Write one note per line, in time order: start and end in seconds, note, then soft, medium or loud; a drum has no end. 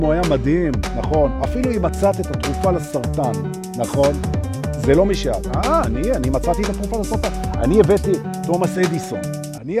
0.00 0.25 G1 loud
0.00 0.19 A#4 loud
0.04 0.20 A#3 medium
0.24 0.50 A#1 loud
0.24 0.62 G3 medium
0.24 0.61 G4 medium
0.24 snare loud
0.24 clap medium
0.49 0.72 G1 loud
0.63 0.79 D4 medium
0.63 0.80 D5 medium
0.74 1.02 G1 loud
0.74 kick loud
0.84 1.12 F#3 medium
0.84 1.12 F#4 medium
0.84 snare loud
0.84 clap medium
1.04 1.13 G1 loud
1.04 kick medium
1.13 1.35 G1 loud
1.13 1.21 D4 medium
1.13 1.22 D5 medium
1.13 kick medium
1.24 1.39 C4 medium
1.24 1.40 C5 medium
1.34 1.43 D2 loud
1.44 1.63 G1 loud
1.44 1.60 D4 medium
1.44 1.60 D5 medium
1.44 kick medium
1.64 2.05 D2 loud
1.64 1.80 A3 medium
1.64 1.80 A4 loud
1.64 kick loud
1.64 closed hi-hat medium
1.74 closed hi-hat medium
1.84 2.22 F#3 medium
1.84 2.21 F#4 medium
1.94 closed hi-hat medium
2.03 2.20 A2 loud
2.03 closed hi-hat medium
2.14 closed hi-hat medium
2.19 2.33 D2 loud
2.24 2.40 D4 medium
2.24 2.40 D5 medium
2.24 closed hi-hat medium
2.34 2.62 D2 loud
2.34 kick medium
2.44 2.73 F#3 medium
2.44 2.72 F#4 medium
2.44 snare loud
2.44 clap medium
2.44 closed hi-hat medium
2.54 closed hi-hat soft
2.64 2.83 D3 loud
2.64 kick medium
2.64 closed hi-hat medium
2.73 3.20 D4 medium
2.73 3.21 D5 medium
2.84 closed hi-hat medium
2.94 closed hi-hat medium
3.04 3.52 D3 loud
3.04 kick medium
3.04 closed hi-hat medium
3.14 closed hi-hat medium
3.24 3.40 A3 medium
3.24 3.40 A4 loud
3.24 closed hi-hat medium
3.34 closed hi-hat medium
3.44 3.82 F#3 medium
3.44 3.81 F#4 medium
3.54 closed hi-hat medium
3.64 closed hi-hat medium
3.74 closed hi-hat medium
3.83 3.99 D4 medium
3.83 4.00 D5 medium
3.83 open hi-hat medium
3.94 4.22 D2 loud
3.94 kick loud
4.04 4.32 F#3 medium
4.04 4.32 F#4 medium
4.04 snare loud
4.04 clap medium
4.04 closed hi-hat medium
4.14 closed hi-hat medium
4.24 4.33 D3 loud
4.24 kick loud
4.24 closed hi-hat medium
4.34 4.55 F#2 loud
4.34 4.41 D4 medium
4.34 4.42 D5 medium
4.34 kick medium
4.43 4.59 C4 medium
4.43 4.60 C5 medium
4.43 closed hi-hat medium
4.54 4.63 D3 loud
4.54 closed hi-hat medium
4.63 4.83 D3 loud
4.63 4.79 D4 medium
4.63 4.79 D5 medium
4.63 kick medium
4.63 closed hi-hat medium
4.73 closed hi-hat medium
4.83 5.35 G1 loud
4.83 5.00 A#3 medium
4.83 4.99 A#4 loud
4.83 kick loud
4.83 closed hi-hat medium
4.94 closed hi-hat medium
5.04 5.42 G3 medium
5.04 5.41 G4 medium
5.14 closed hi-hat medium
5.24 closed hi-hat medium
5.34 5.45 A1 loud
5.34 closed hi-hat medium
5.44 5.53 G1 loud
5.44 5.60 F#3 medium
5.44 5.60 F#4 medium
5.44 closed hi-hat medium
5.54 5.82 G1 loud
5.54 kick loud
5.64 5.92 G3 medium
5.64 5.92 G4 medium
5.64 snare loud
5.64 clap medium
5.64 closed hi-hat medium
5.74 closed hi-hat medium
5.84 6.15 G1 loud
5.84 kick loud
5.84 closed hi-hat medium
5.94 6.41 D4 medium
5.94 6.41 D5 medium
6.04 closed hi-hat medium
6.14 6.23 A1 loud
6.14 closed hi-hat medium
6.24 6.65 G1 loud
6.24 kick medium
6.24 closed hi-hat medium
6.34 closed hi-hat medium
6.43 6.60 A#3 medium
6.43 6.59 A#4 loud
6.43 closed hi-hat medium
6.54 closed hi-hat medium
6.64 6.90 A#1 medium
6.64 7.02 G3 medium
6.64 7.02 G4 medium
6.64 snare medium
6.64 clap medium
6.74 closed hi-hat medium
6.84 closed hi-hat medium
6.89 7.12 G1 loud
6.94 closed hi-hat medium
7.04 7.19 D4 medium
7.04 7.20 D5 medium
7.04 open hi-hat medium
7.14 7.42 G1 loud
7.14 kick medium
7.24 7.52 F#3 medium
7.24 7.52 F#4 medium
7.24 snare loud
7.24 clap medium
7.24 closed hi-hat medium
7.34 closed hi-hat medium
7.44 7.53 G1 loud
7.44 kick medium
7.44 closed hi-hat medium
7.53 7.75 G1 loud
7.53 7.61 D4 medium
7.53 7.62 D5 medium
7.53 kick medium
7.64 7.79 C4 medium
7.64 7.80 C5 medium
7.64 closed hi-hat medium
7.74 7.83 D2 loud
7.74 closed hi-hat medium
7.84 8.04 D2 loud
7.84 7.99 D4 medium
7.84 8.00 D5 medium
7.84 kick medium
7.84 closed hi-hat soft
7.90 closed hi-hat medium
7.97 closed hi-hat medium
8.04 8.42 D3 medium
8.04 8.20 A3 medium
8.04 8.20 A4 loud
8.04 closed hi-hat medium
8.14 closed hi-hat medium
8.24 8.62 F#3 medium
8.24 8.61 F#4 medium
8.34 closed hi-hat medium
8.44 9.23 D3 medium
8.44 closed hi-hat medium
8.54 closed hi-hat medium
8.64 9.02 F#3 medium
8.64 8.80 D4 medium
8.64 8.80 D5 medium
8.64 closed hi-hat medium
8.84 9.13 F#3 medium
8.84 9.12 F#4 medium
8.84 snare loud
8.84 clap medium
8.84 closed hi-hat medium
8.94 closed hi-hat medium
9.03 9.58 F#3 medium
9.03 closed hi-hat medium
9.13 9.58 D4 medium
9.13 9.58 D5 medium
9.24 9.58 D3 medium
9.24 closed hi-hat medium
9.34 closed hi-hat medium
9.44 closed hi-hat medium
9.54 closed hi-hat medium